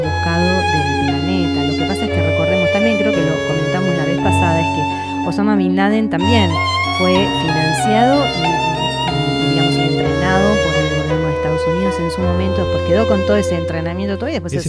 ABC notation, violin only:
X:1
M:6/8
L:1/8
Q:3/8=59
K:F#m
V:1 name="Violin"
g3 ^e3 | d3 c3 | a3 z3 | [K:Fphr] b c' d' b a g |
f =a b f3 | d3 =B3 | c4- c z |]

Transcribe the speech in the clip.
buscado del planeta. Lo que pasa es que recordemos también, creo que lo comentamos la vez pasada, es que Osama Bin Laden también fue financiado y, digamos y entrenado por el gobierno de Estados Unidos en su momento, después quedó con todo ese entrenamiento todavía. Después ese